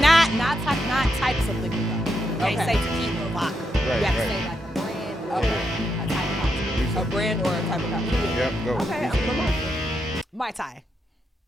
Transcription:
0.03 0.35 A1 medium
0.03 0.36 A2 medium
0.03 0.37 E3 loud
0.03 0.37 A3 loud
0.03 9.45 A3 medium
0.03 9.45 E4 medium
0.03 9.45 B4 medium
0.03 kick loud
0.03 crash loud
0.37 0.69 A1 medium
0.37 0.64 A2 medium
0.37 0.65 E3 medium
0.71 1.03 G1 medium
0.71 1.04 G2 medium
0.71 1.04 D3 loud
0.71 1.04 G3 loud
0.71 snare loud
0.71 open hi-hat medium
1.05 1.36 C2 medium
1.05 1.38 C3 medium
1.05 1.38 G3 loud
1.05 1.38 C4 loud
1.05 kick loud
1.39 1.70 A1 medium
1.39 1.66 A2 medium
1.39 1.66 E3 medium
1.39 kick medium
1.39 open hi-hat medium
1.72 2.04 A1 medium
1.72 1.99 A2 medium
1.72 1.99 E3 medium
2.06 2.38 A1 medium
2.06 2.33 A2 medium
2.06 2.33 E3 medium
2.06 snare loud
2.06 open hi-hat medium
2.40 2.71 A1 medium
2.40 2.67 A2 medium
2.40 2.67 E3 medium
2.74 3.05 E2 loud
2.74 3.06 E3 medium
2.74 3.07 B3 loud
2.74 3.07 E4 loud
2.74 kick loud
2.74 open hi-hat medium
3.07 3.39 A1 medium
3.07 3.34 A2 medium
3.07 3.35 E3 medium
3.42 snare loud
3.42 open hi-hat medium
3.75 4.06 D2 loud
3.75 4.07 D3 medium
3.75 4.08 A3 medium
3.75 4.08 D4 loud
3.75 kick loud
4.08 4.40 A1 loud
4.08 4.41 A2 medium
4.08 4.41 E3 loud
4.08 4.41 A3 loud
4.08 kick loud
4.08 open hi-hat medium
4.76 snare loud
4.76 open hi-hat medium
5.43 5.75 A1 loud
5.43 5.76 A2 loud
5.43 5.76 E3 loud
5.43 5.76 A3 loud
5.43 kick loud
5.43 open hi-hat medium
5.77 6.09 A1 medium
5.77 6.04 A2 medium
5.77 6.04 E3 medium
6.10 6.42 G1 loud
6.10 6.43 G2 loud
6.10 6.43 D3 medium
6.10 6.43 G3 loud
6.10 snare loud
6.10 open hi-hat medium
6.44 6.76 C2 loud
6.44 6.77 C3 loud
6.44 6.77 G3 medium
6.44 6.77 C4 loud
6.44 kick loud
6.77 7.10 A1 medium
6.77 7.05 A2 medium
6.77 7.05 E3 medium
6.77 kick medium
6.77 open hi-hat medium
7.11 7.44 A1 medium
7.11 7.39 A2 medium
7.11 7.39 E3 medium
7.45 7.77 A1 medium
7.45 7.72 A2 medium
7.45 7.73 E3 medium
7.45 snare loud
7.45 open hi-hat medium
7.79 8.11 A1 medium
7.79 8.06 A2 medium
7.79 8.06 E3 medium
8.12 8.44 E2 medium
8.12 8.46 E3 medium
8.12 8.46 B3 loud
8.12 8.46 E4 loud
8.12 kick medium
8.12 open hi-hat medium
8.47 8.79 A1 medium
8.47 8.74 A2 medium
8.47 8.74 E3 medium
8.80 snare loud
8.80 open hi-hat medium
9.13 9.45 D2 medium
9.13 9.47 D3 medium
9.13 9.47 A3 loud
9.13 9.47 D4 loud
9.13 kick loud
9.47 10.21 D#2 medium
9.47 10.21 D#3 loud
9.47 10.21 A#3 loud
9.47 10.21 D#4 loud
9.47 10.21 D#4 medium
9.47 10.21 A#4 medium
9.47 10.21 F5 medium
9.47 kick loud
9.47 open hi-hat medium
10.15 snare medium

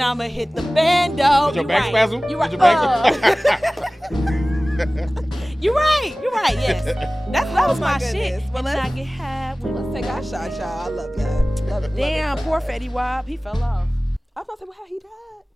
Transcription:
0.00 0.54 D#2 medium
0.54 1.72 E2 medium
0.54 4.12 D#3 soft
0.54 4.11 F4 soft
0.54 brush sweep soft
0.54 snare soft
0.54 hi-hat pedal medium
0.62 4.12 A#3 soft
0.62 4.16 D4 medium
1.06 1.40 G4 medium
1.45 1.80 G#4 medium
1.76 4.09 A#1 medium
1.76 brush sweep soft
1.84 2.19 A#4 medium
2.23 2.58 D5 medium
2.55 4.12 G3 soft
2.55 4.14 C4 soft
2.61 4.38 C5 medium
2.95 brush sweep soft
2.95 snare soft
2.95 hi-hat pedal soft
4.10 6.05 C2 medium
4.10 8.83 E3 medium
4.10 7.25 G#3 soft
4.10 8.84 A#3 soft
4.10 brush sweep soft
4.10 snare soft
4.15 8.85 D#3 medium
5.31 brush sweep soft
5.31 snare soft
5.31 hi-hat pedal medium
5.77 6.12 C5 medium
6.09 muted upright bass stroke soft
6.09 snare soft
6.17 6.51 C#5 medium
6.49 7.62 G#1 medium
6.49 brush sweep soft
6.57 6.91 D#5 medium
6.97 7.31 F#5 medium
7.27 8.84 G#3 soft
7.27 8.85 C4 soft
7.34 9.10 E5 medium
7.67 8.80 C2 medium
7.67 brush sweep soft
7.67 snare soft
7.67 hi-hat pedal soft
8.83 9.97 F1 medium
8.83 brush sweep soft
8.83 snare soft
9.64 13.54 G3 medium
9.64 11.15 G#3 soft
9.64 13.55 C4 soft
9.64 13.55 D#4 medium
10.01 11.14 F#1 medium
10.01 brush sweep soft
10.01 snare soft
10.01 hi-hat pedal soft
10.46 10.81 D#5 medium
10.79 snare soft
10.86 11.21 A#4 medium
11.16 13.49 G#1 medium
11.16 13.53 G#3 soft
11.16 13.54 D4 soft
11.16 brush sweep soft
11.25 12.35 C5 medium
12.36 brush sweep soft
12.36 snare soft
12.36 hi-hat pedal medium
13.53 14.16 E1 medium
13.53 brush sweep soft
13.53 snare soft

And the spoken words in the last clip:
I'ma hit the bando. Did your You back right. spasm? You right. Did your back Uh, you right. You right. Yes. That's that Oh was my my, shit. Well, I let's- get high when Let's take our back shot, y'all. I love that. Love it. love Damn, it, poor Fred. Fetty Wap. He fell off. I was about to say, well, how he died?